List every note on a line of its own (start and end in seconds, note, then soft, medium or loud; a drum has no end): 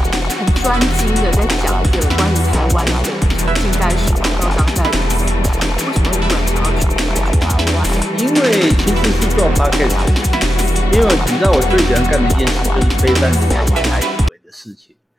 0.00 0.29 E1 loud
0.00 14.29 E3 medium
0.00 14.29 G3 medium
0.00 3.19 F#4 medium
0.05 cabasa soft
0.13 snare loud
0.13 closed hi-hat loud
0.13 closed hi-hat medium
0.30 snare soft
0.30 snare medium
0.30 closed hi-hat medium
0.30 cabasa medium
0.47 1.32 E1 loud
0.47 kick loud
0.47 closed hi-hat medium
0.56 snare medium
0.65 closed hi-hat medium
0.65 cabasa medium
0.73 0.77 E4 medium
0.73 0.77 B4 medium
0.73 0.78 E5 medium
0.73 closed hi-hat soft
0.82 snare loud
0.82 closed hi-hat medium
0.99 snare soft
0.99 closed hi-hat medium
0.99 cabasa medium
1.07 cabasa soft
1.16 closed hi-hat medium
1.33 1.66 E1 loud
1.33 kick loud
1.33 closed hi-hat medium
1.33 cabasa medium
1.42 cabasa soft
1.50 snare loud
1.50 closed hi-hat medium
1.59 snare soft
1.67 1.83 F#1 loud
1.67 closed hi-hat medium
1.67 cabasa medium
1.85 2.00 G1 loud
1.85 kick loud
1.85 closed hi-hat medium
1.93 snare medium
1.93 closed hi-hat soft
2.02 2.52 E2 loud
2.02 kick medium
2.02 closed hi-hat medium
2.02 cabasa medium
2.10 2.15 E4 medium
2.10 2.15 B4 medium
2.10 2.15 E5 medium
2.10 snare medium
2.19 snare loud
2.19 closed hi-hat medium
2.19 open hi-hat medium
2.27 closed hi-hat soft
2.36 closed hi-hat medium
2.36 open hi-hat medium
2.36 cabasa medium
2.45 cabasa soft
2.53 3.03 B1 medium
2.53 snare medium
2.53 closed hi-hat medium
2.61 snare soft
2.70 kick loud
2.70 closed hi-hat medium
2.70 cabasa medium
2.78 snare medium
2.78 closed hi-hat medium
2.78 cabasa soft
2.87 snare loud
2.87 closed hi-hat medium
2.96 closed hi-hat medium
3.04 snare loud
3.04 snare soft
3.04 closed hi-hat medium
3.04 cabasa medium
3.13 snare soft
3.22 4.06 E1 loud
3.22 8.68 A3 medium
3.22 kick loud
3.22 closed hi-hat medium
3.30 snare medium
3.39 closed hi-hat medium
3.39 cabasa medium
3.47 3.52 E4 medium
3.47 3.52 B4 medium
3.47 3.52 E5 medium
3.47 closed hi-hat soft
3.56 snare loud
3.56 closed hi-hat medium
3.73 snare soft
3.73 closed hi-hat medium
3.73 cabasa medium
3.82 cabasa soft
3.90 closed hi-hat loud
3.90 closed hi-hat medium
4.07 4.40 E1 medium
4.07 kick loud
4.07 closed hi-hat medium
4.07 cabasa medium
4.16 cabasa soft
4.24 snare loud
4.24 closed hi-hat medium
4.33 snare soft
4.42 4.57 F#1 loud
4.42 snare loud
4.42 closed hi-hat medium
4.42 cabasa medium
4.50 snare loud
4.50 closed hi-hat medium
4.58 kick loud
4.58 snare loud
4.58 closed hi-hat medium
4.67 snare loud
4.67 snare medium
4.67 closed hi-hat medium
4.76 kick medium
4.76 closed hi-hat medium
4.76 cabasa medium
4.85 4.89 E4 medium
4.85 4.89 B4 medium
4.85 4.89 E5 medium
4.85 snare medium
4.93 5.43 E1 loud
4.93 snare loud
4.93 closed hi-hat medium
4.93 open hi-hat medium
5.02 closed hi-hat soft
5.10 snare soft
5.10 closed hi-hat medium
5.10 open hi-hat medium
5.10 cabasa medium
5.19 cabasa soft
5.27 closed hi-hat medium
5.45 5.78 E1 loud
5.45 kick loud
5.45 snare loud
5.45 closed hi-hat medium
5.45 cabasa medium
5.53 cabasa soft
5.62 snare loud
5.62 closed hi-hat medium
5.78 snare loud
5.78 snare soft
5.78 closed hi-hat medium
5.78 cabasa medium
5.96 6.80 E1 loud
5.96 kick loud
5.96 closed hi-hat medium
5.96 closed hi-hat loud
6.05 snare medium
6.13 closed hi-hat medium
6.13 cabasa medium
6.22 6.26 E4 medium
6.22 6.26 B4 medium
6.22 6.26 E5 medium
6.22 closed hi-hat soft
6.30 snare loud
6.30 closed hi-hat medium
6.47 closed hi-hat medium
6.47 cabasa medium
6.56 cabasa soft
6.65 closed hi-hat medium
6.65 closed hi-hat loud
6.81 7.15 E1 loud
6.81 kick loud
6.81 closed hi-hat medium
6.81 cabasa medium
6.90 cabasa soft
6.99 snare loud
6.99 closed hi-hat loud
6.99 closed hi-hat medium
7.07 snare soft
7.15 7.32 F#1 loud
7.15 snare loud
7.15 closed hi-hat medium
7.15 cabasa medium
7.24 snare soft
7.33 7.83 E2 loud
7.33 kick loud
7.33 closed hi-hat loud
7.33 closed hi-hat medium
7.41 snare loud
7.41 snare medium
7.41 closed hi-hat medium
7.50 kick medium
7.50 snare soft
7.50 closed hi-hat medium
7.50 cabasa medium
7.59 7.63 E4 medium
7.59 7.63 B4 medium
7.59 7.63 E5 medium
7.59 snare medium
7.59 closed hi-hat medium
7.67 snare loud
7.67 closed hi-hat loud
7.67 open hi-hat medium
7.77 closed hi-hat soft
7.84 8.02 E1 medium
7.84 snare medium
7.84 snare soft
7.84 closed hi-hat medium
7.84 open hi-hat medium
7.84 cabasa medium
7.89 snare loud
7.89 closed hi-hat medium
7.93 snare loud
7.93 closed hi-hat medium
7.93 cabasa soft
8.02 closed hi-hat medium
8.19 closed hi-hat medium
8.19 cabasa medium
8.27 cabasa soft
8.36 snare medium
8.36 snare loud
8.36 closed hi-hat loud
8.45 snare medium
8.45 snare soft
8.53 snare medium
8.53 closed hi-hat medium
8.53 cabasa medium
8.62 snare medium
8.70 9.55 E1 loud
8.70 14.17 F#4 medium
8.70 kick loud
8.70 closed hi-hat loud
8.70 closed hi-hat medium
8.79 snare medium
8.87 closed hi-hat medium
8.87 cabasa medium
8.96 9.00 E4 medium
8.96 9.00 B4 medium
8.96 9.00 E5 medium
8.96 closed hi-hat soft
9.05 snare loud
9.05 closed hi-hat loud
9.05 closed hi-hat medium
9.22 snare soft
9.22 closed hi-hat medium
9.22 cabasa medium
9.30 cabasa soft
9.38 closed hi-hat medium
9.38 closed hi-hat loud
9.56 9.89 E1 loud
9.56 kick loud
9.56 closed hi-hat medium
9.56 cabasa medium
9.65 cabasa soft
9.73 snare loud
9.73 closed hi-hat medium
9.73 closed hi-hat loud
9.82 snare soft
9.90 10.06 F#1 medium
9.90 snare loud
9.90 closed hi-hat medium
9.90 cabasa medium
9.99 snare loud
9.99 closed hi-hat medium
10.07 kick loud
10.07 snare loud
10.07 closed hi-hat medium
10.16 snare loud
10.16 snare medium
10.16 closed hi-hat medium
10.25 kick medium
10.25 closed hi-hat medium
10.25 cabasa medium
10.33 10.38 E4 medium
10.33 10.38 B4 medium
10.33 10.38 E5 medium
10.33 snare medium
10.42 10.92 E1 loud
10.42 snare loud
10.42 closed hi-hat loud
10.42 open hi-hat medium
10.51 closed hi-hat soft
10.59 snare soft
10.59 closed hi-hat medium
10.59 open hi-hat medium
10.59 cabasa medium
10.67 cabasa soft
10.76 closed hi-hat medium
10.93 11.26 E1 loud
10.93 kick loud
10.93 snare loud
10.93 closed hi-hat medium
10.93 cabasa medium
11.02 cabasa soft
11.10 snare loud
11.10 closed hi-hat medium
11.10 closed hi-hat loud
11.27 snare soft
11.27 snare loud
11.27 closed hi-hat medium
11.27 cabasa medium
11.45 12.29 E1 loud
11.45 kick loud
11.45 closed hi-hat medium
11.53 snare medium
11.62 closed hi-hat medium
11.62 cabasa medium
11.70 11.75 E4 medium
11.70 11.75 B4 medium
11.70 11.75 E5 medium
11.70 closed hi-hat soft
11.78 snare loud
11.78 closed hi-hat medium
11.96 snare soft
11.96 closed hi-hat medium
11.96 cabasa medium
12.05 cabasa soft
12.13 closed hi-hat medium
12.30 12.63 E1 loud
12.30 kick loud
12.30 closed hi-hat medium
12.30 cabasa medium
12.39 cabasa soft
12.48 snare loud
12.48 closed hi-hat medium
12.56 snare soft
12.65 12.80 F#1 medium
12.65 closed hi-hat medium
12.65 cabasa medium
12.81 12.98 G1 loud
12.81 kick loud
12.81 closed hi-hat medium
12.90 snare medium
12.90 closed hi-hat soft
12.99 13.49 E2 loud
12.99 kick medium
12.99 closed hi-hat medium
12.99 cabasa medium
13.07 13.12 E4 medium
13.07 13.12 B4 medium
13.07 13.12 E5 medium
13.07 snare medium
13.16 snare loud
13.16 closed hi-hat medium
13.16 open hi-hat medium
13.24 closed hi-hat soft
13.33 closed hi-hat medium
13.33 open hi-hat medium
13.33 cabasa medium
13.42 cabasa soft
13.50 14.00 B1 medium
13.50 snare medium
13.50 closed hi-hat medium
13.60 snare soft
13.67 kick loud
13.67 closed hi-hat medium
13.67 cabasa medium
13.76 13.80 E4 loud
13.76 13.80 B4 medium
13.76 13.80 E5 loud
13.76 snare loud
13.76 closed hi-hat medium
13.76 cabasa soft
13.85 snare loud
13.85 closed hi-hat medium
13.93 closed hi-hat medium
14.02 14.06 E4 medium
14.02 14.06 B4 medium
14.02 14.06 E5 loud
14.02 snare soft
14.02 snare loud
14.02 closed hi-hat medium
14.02 cabasa medium
14.10 snare soft
14.19 14.29 E1 loud
14.19 14.29 A3 medium
14.19 kick loud
14.19 closed hi-hat medium